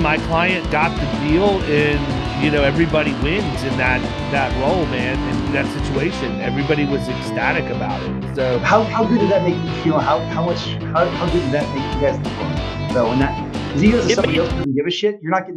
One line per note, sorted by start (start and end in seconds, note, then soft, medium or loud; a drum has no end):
0.00 0.11 A1 medium
0.00 0.80 A2 medium
0.00 0.48 A2 medium
0.00 0.81 E3 loud
0.00 0.48 E3 medium
0.00 0.98 A3 loud
0.00 0.47 A3 medium
0.00 0.13 E4 medium
0.00 0.13 E5 medium
0.00 kick loud
0.00 crash medium
0.17 0.28 A1 medium
0.17 snare loud
0.25 kick medium
0.32 0.53 A1 loud
0.32 kick loud
0.32 crash medium
0.47 0.81 A2 medium
0.47 0.80 E3 medium
0.47 0.98 A3 loud
0.47 snare loud
0.64 0.75 A1 medium
0.64 kick loud
0.64 crash medium
0.81 0.91 C#2 medium
0.81 0.97 F#4 medium
0.81 0.99 F#5 loud
0.81 snare medium
0.95 1.07 D1 loud
0.95 1.44 D2 loud
0.95 1.44 A2 loud
0.95 1.44 D3 loud
0.95 1.12 E4 medium
0.95 1.15 E5 loud
0.95 kick loud
0.95 crash medium
1.12 1.23 D1 medium
1.12 1.57 D4 medium
1.12 1.58 D5 loud
1.12 snare loud
1.28 1.39 D1 medium
1.28 kick loud
1.28 crash medium
1.44 1.55 D1 loud
1.44 1.92 D2 medium
1.44 1.93 A2 medium
1.44 1.92 D3 medium
1.44 snare loud
1.53 kick medium
1.61 1.71 D1 loud
1.61 1.76 B3 medium
1.61 1.77 B4 medium
1.61 kick loud
1.61 crash medium
1.77 1.87 D1 medium
1.77 1.92 C#4 medium
1.77 1.94 C#5 medium
1.77 snare loud
1.93 2.03 D1 loud
1.93 2.24 D2 medium
1.93 2.25 A2 medium
1.93 2.26 D3 medium
1.93 2.09 D4 medium
1.93 2.10 D5 medium
1.93 kick loud
1.93 crash medium
2.09 2.19 D1 medium
2.09 2.71 F#4 medium
2.09 2.70 F#5 loud
2.09 snare loud
2.17 kick medium
2.25 2.35 D1 loud
2.25 2.73 D2 loud
2.25 2.73 A2 loud
2.25 2.71 D3 loud
2.25 kick loud
2.25 crash medium
2.42 2.52 D1 medium
2.42 snare loud
2.57 2.68 D1 medium
2.57 kick loud
2.57 crash medium
2.73 2.84 D1 medium
2.73 3.20 D2 medium
2.73 3.21 A2 medium
2.73 3.20 D3 medium
2.73 snare loud
2.82 kick medium
2.89 3.10 D1 loud
2.89 kick loud
2.89 crash medium
3.07 snare loud
3.21 3.32 D1 medium
3.21 3.37 D2 medium
3.21 3.38 A2 medium
3.21 3.38 D3 medium
3.21 kick loud
3.21 crash medium
3.38 3.48 G1 medium
3.38 3.85 G2 medium
3.38 3.86 D3 medium
3.38 3.88 G3 medium
3.38 3.53 F#4 medium
3.38 3.54 F#5 loud
3.38 snare loud
3.46 kick medium
3.54 3.64 G1 loud
3.54 3.69 E4 medium
3.54 3.72 E5 loud
3.54 kick loud
3.54 crash medium
3.70 3.80 G1 medium
3.70 4.01 D4 medium
3.70 4.03 D5 medium
3.70 snare loud
3.86 3.96 G1 loud
3.86 4.33 G2 medium
3.86 4.34 D3 medium
3.86 4.34 G3 medium
3.86 kick loud
3.86 crash medium
4.02 4.12 G1 medium
4.02 5.76 D4 medium
4.02 5.76 D5 medium
4.02 snare loud
4.10 kick medium
4.19 4.28 G1 loud
4.19 kick loud
4.19 crash medium
4.35 4.45 G1 medium
4.35 4.64 G2 medium
4.35 4.65 D3 medium
4.35 4.68 G3 loud
4.35 snare loud
4.51 4.61 G1 loud
4.51 kick loud
4.51 crash medium
4.65 4.76 G1 medium
4.65 5.13 G2 medium
4.65 5.14 D3 medium
4.65 5.15 G3 loud
4.65 snare loud
4.75 kick medium
4.83 4.93 G1 loud
4.83 kick loud
4.83 crash medium
4.99 5.09 G1 medium
4.99 snare loud
5.14 5.25 G1 medium
5.14 5.62 G2 medium
5.14 5.63 D3 medium
5.14 5.61 G3 medium
5.14 kick loud
5.14 crash medium
5.31 5.41 G1 loud
5.31 snare loud
5.39 kick medium
5.47 5.67 G1 loud
5.47 kick loud
5.47 crash medium
5.62 5.95 G2 medium
5.62 5.95 D3 medium
5.62 5.94 G3 medium
5.62 snare loud
5.79 5.89 G1 medium
5.79 kick loud
5.79 crash medium
5.95 6.05 C#2 medium
5.95 6.01 B3 medium
5.95 6.01 B4 loud
5.95 snare medium
6.02 6.11 B3 medium
6.02 6.10 B4 medium
6.11 6.33 C2 medium
6.11 6.26 C3 medium
6.11 6.27 G3 medium
6.11 6.42 C4 medium
6.11 6.27 C4 medium
6.11 6.44 C5 loud
6.27 6.41 C3 medium
6.27 6.42 G3 medium
6.41 6.55 C2 loud
6.41 6.58 C3 medium
6.41 6.58 G3 medium
6.41 6.59 G4 medium
6.41 6.57 G5 loud
6.58 6.70 C2 medium
6.58 6.75 C3 medium
6.58 6.75 G3 medium
6.58 6.76 C4 loud
6.58 6.90 F#4 medium
6.58 6.89 F#5 medium
6.76 6.86 C2 medium
6.76 6.90 C3 medium
6.76 6.91 G3 medium
6.89 7.02 C2 medium
6.89 7.06 C3 medium
6.89 7.07 G3 medium
6.89 7.37 E4 medium
6.89 7.41 E5 loud
7.08 7.19 C2 medium
7.08 7.23 C3 medium
7.08 7.24 G3 loud
7.08 7.24 C4 medium
7.25 7.35 A2 medium
7.25 7.39 C3 medium
7.25 7.39 G3 medium
7.39 7.52 C2 loud
7.39 7.56 C3 medium
7.39 7.57 G3 medium
7.39 7.86 C4 medium
7.39 7.57 C4 loud
7.39 7.85 C5 medium
7.57 7.67 C2 medium
7.57 7.72 C3 medium
7.57 7.72 G3 medium
7.74 7.84 C2 medium
7.74 7.88 C3 medium
7.74 7.88 G3 medium
7.90 8.00 C2 medium
7.90 8.05 C3 medium
7.90 8.05 G3 loud
7.90 8.05 C4 loud
8.06 8.16 C2 loud
8.06 8.20 C3 medium
8.06 8.20 G3 medium
8.22 8.32 C2 medium
8.22 8.37 C3 medium
8.22 8.37 G3 medium
8.39 8.49 C2 loud
8.39 8.53 C3 medium
8.39 8.54 G3 loud
8.39 8.54 C4 loud
8.54 8.64 B1 medium
8.54 8.69 C3 medium
8.54 8.69 G3 medium
8.54 8.62 D4 medium
8.54 8.61 D5 medium
8.62 8.70 D4 medium
8.62 8.70 D5 medium
8.69 8.90 A1 medium
8.69 8.85 A2 medium
8.69 8.86 E3 loud
8.69 8.86 A3 loud
8.69 9.00 E4 medium
8.69 9.03 E5 medium
8.87 9.01 A2 medium
8.87 9.01 E3 loud
9.00 9.13 A1 medium
9.00 9.17 A2 medium
9.00 9.17 E3 medium
9.00 9.18 B4 medium
9.00 9.16 B5 loud
9.16 9.29 A1 medium
9.16 9.34 A2 medium
9.16 9.34 E3 loud
9.16 9.34 A3 loud
9.16 9.49 A4 medium
9.16 9.51 A5 loud
9.35 9.46 A1 loud
9.35 9.49 A2 medium
9.35 9.50 E3 loud
9.48 9.66 A2 medium
9.48 9.66 E3 medium
9.48 9.94 F#5 medium
9.52 9.62 A1 medium
9.52 9.96 F#4 medium
9.67 9.78 A1 medium
9.67 9.82 A2 medium
9.67 9.82 E3 medium
9.67 9.83 A3 loud
9.84 9.94 G2 medium
9.84 9.98 A2 medium
9.84 9.98 E3 medium
9.98 10.10 A1 loud
9.98 10.15 A2 medium
9.98 10.15 E3 loud
9.98 10.15 A3 loud
9.98 10.45 E4 medium
9.98 10.44 E5 medium
10.16 10.27 A1 medium
10.16 10.30 A2 medium
10.16 10.31 E3 medium
10.32 10.42 A1 medium
10.32 10.46 A2 medium
10.32 10.46 E3 medium
10.47 10.59 A1 medium
10.47 10.62 A2 medium
10.47 10.62 E3 medium
10.47 10.63 A3 loud
10.63 10.75 A1 medium
10.63 10.78 A2 medium
10.63 10.78 E3 medium
10.80 10.91 A1 medium
10.80 10.95 A2 medium
10.80 10.95 E3 medium
10.96 11.14 A1 loud
10.96 11.11 A2 medium
10.96 11.12 E3 medium
10.96 11.12 A3 loud
11.12 11.23 G1 medium
11.12 11.27 G2 medium
11.12 11.28 D3 medium
11.12 11.28 G3 loud
11.12 11.21 D4 medium
11.12 11.21 D5 medium
11.23 11.29 D4 medium
11.23 11.30 D5 medium
11.28 11.49 G1 medium
11.28 11.44 G2 medium
11.28 11.44 D3 medium
11.28 11.44 G3 loud
11.28 11.60 E4 medium
11.28 11.63 E5 loud
11.28 kick loud
11.28 crash loud
11.45 11.59 G2 medium
11.45 11.60 D3 medium
11.60 11.72 G1 medium
11.60 11.75 G2 medium
11.60 11.75 D3 medium
11.60 11.76 B4 medium
11.60 11.78 B5 loud
11.60 snare loud
11.60 ride medium
11.76 11.88 G1 medium
11.76 11.91 G2 medium
11.76 11.91 D3 loud
11.76 11.92 G3 loud
11.76 12.08 A4 medium
11.76 12.10 A5 medium
11.92 12.03 G1 loud
11.92 12.07 G2 medium
11.92 12.07 D3 medium
11.92 kick loud
11.92 ride medium
12.08 12.21 G1 medium
12.08 12.23 G2 medium
12.08 12.23 D3 medium
12.24 12.36 G1 medium
12.24 12.39 G2 medium
12.24 12.40 D3 medium
12.24 12.40 G3 medium
12.24 snare loud
12.24 ride medium
12.40 12.52 E2 medium
12.40 12.55 G2 medium
12.40 12.56 D3 medium
12.40 12.49 D4 medium
12.40 12.48 D5 medium
12.49 12.57 D4 medium
12.49 12.58 D5 medium
12.57 12.67 G1 loud
12.57 12.72 G2 loud
12.57 12.72 D3 medium
12.57 12.73 G3 loud
12.57 12.88 E4 medium
12.57 12.90 E5 medium
12.57 kick loud
12.57 ride medium
12.73 12.84 G1 medium
12.73 12.87 G2 medium
12.73 12.88 D3 medium
12.89 13.00 G1 medium
12.89 13.03 G2 medium
12.89 13.04 D3 medium
12.89 13.05 B4 medium
12.89 13.07 B5 loud
12.89 snare loud
12.89 ride medium
13.04 13.16 G1 medium
13.04 13.20 G2 medium
13.04 13.20 D3 loud
13.04 13.21 G3 loud
13.04 13.37 A4 medium
13.04 13.37 A5 loud
13.21 13.32 G1 loud
13.21 13.35 G2 medium
13.21 13.36 D3 medium
13.21 kick loud
13.21 ride medium
13.37 13.48 G1 medium
13.37 13.52 G2 medium
13.37 13.52 D3 medium
13.54 13.65 G1 medium
13.54 13.68 G2 medium
13.54 13.68 D3 medium
13.54 13.70 G3 loud
13.54 snare loud
13.54 ride medium
13.69 13.81 E1 medium
13.69 13.84 G2 medium
13.69 13.85 D3 medium
13.69 13.79 B3 medium
13.69 13.79 B4 loud
13.80 14.17 B3 medium
13.80 14.17 B4 loud
13.85 14.07 F1 loud
13.85 14.01 F2 loud
13.85 14.01 C3 loud
13.85 14.02 F3 loud
13.85 kick loud
13.85 crash loud
14.02 14.17 F2 medium
14.02 14.17 C3 medium
14.18 14.29 F1 medium
14.18 14.34 F2 medium
14.18 14.34 C3 medium
14.18 14.34 C4 medium
14.18 14.35 C5 loud
14.18 snare loud
14.18 ride medium
14.35 14.45 F1 loud
14.35 14.50 F2 medium
14.35 14.50 C3 loud
14.35 14.51 F3 loud
14.35 14.50 B3 medium
14.35 14.51 B4 medium
14.50 14.61 F1 loud
14.50 14.64 F2 medium
14.50 14.64 C3 medium
14.50 14.64 C4 medium
14.50 14.64 C5 loud
14.50 kick loud
14.50 ride medium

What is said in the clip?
My client got the deal, and you know, everybody wins in that that role, man, in that situation. Everybody was ecstatic about it. So how how good did that make you feel? How how much how how good did that make you guys look though? When that because he goes to somebody made, else who doesn't give a shit, you're not getting